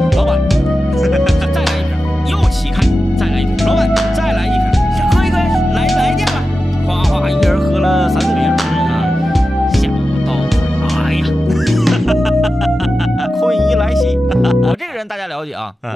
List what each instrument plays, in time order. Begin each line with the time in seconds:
Already playing: tine electric piano E3 G3 A3 C4 D4, string section D4 C5 E5 G5, soft synth lead C5
0.12 analog synth bass C2, kick, closed hi-hat
0.17 soft synth lead D5
0.47 tine electric piano F#3 G#3, string section C#4, closed hi-hat
0.51 analog synth bass C#2, tine electric piano B3 C#4, string section B4 D#5 F#5, kick
0.55 tine electric piano D#4, soft synth lead D#5
0.93 soft synth lead B4
1.12 soft synth lead C#5
1.29 analog synth bass D#2, kick, closed hi-hat
1.67 clap, closed hi-hat
2.05 tine electric piano B5
2.43 analog synth bass F1, tine electric piano F#5, kick, closed hi-hat
2.76 tine electric piano F#3 G#3
2.81 analog synth bass F#1, tine electric piano B3 C#4 E4, string section B3 G#4 E5, kick, closed hi-hat
3.59 analog synth bass G#1, soft synth lead E5, closed hi-hat
3.96 clap, closed hi-hat
4.37 soft synth lead F#5
4.73 analog synth bass D#1, soft synth lead G#5, kick, closed hi-hat
5.09 tine electric piano F#3 A3, string section D4 A4, kick, closed hi-hat
5.13 analog synth bass E1, tine electric piano B3 D4 E4, soft synth lead A5
5.54 soft synth lead F#5
5.74 soft synth lead F#5
5.89 analog synth bass F#1, closed hi-hat
6.27 clap, closed hi-hat
7.04 analog synth bass C#2, soft synth lead D5, kick, closed hi-hat
7.39 tine electric piano G3 A3, kick, closed hi-hat
7.43 analog synth bass D2, tine electric piano C4 D4 E4, string section D4 G4 C5
7.83 soft synth lead F#5
8.17 soft synth lead F#5, closed hi-hat
8.22 analog synth bass E2, soft synth lead G5
8.58 clap, closed hi-hat
8.63 soft synth lead A5
9.02 soft synth lead F#5
9.22 soft synth lead G5
9.35 analog synth bass C2, kick, closed hi-hat
9.71 tine electric piano F#3 G#3 B3, kick, closed hi-hat
9.75 analog synth bass C#2, string section C#4 F#4 B4 D#5, tine electric piano C#4 D#4
10.52 analog synth bass D#2, kick, closed hi-hat
10.90 closed hi-hat
11.28 tine electric piano C#4 A#4
11.47 tine electric piano A#3 F#4
11.66 analog synth bass A#1, tine electric piano F#3 D#4, closed hi-hat
11.85 tine electric piano F3 C#4, snare
12.00 tine electric piano F#3 B3
12.06 analog synth bass B1, tine electric piano C#4 D#4, soft synth lead D#5
12.48 soft synth lead F5
12.82 analog synth bass A#1
12.86 soft synth lead F#5
13.21 analog synth bass C#2, soft synth lead D#5
13.59 analog synth bass C#2
14.00 soft synth lead B4
14.32 analog synth bass B1, tine electric piano F#3 B3
14.38 tine electric piano C#4 F#4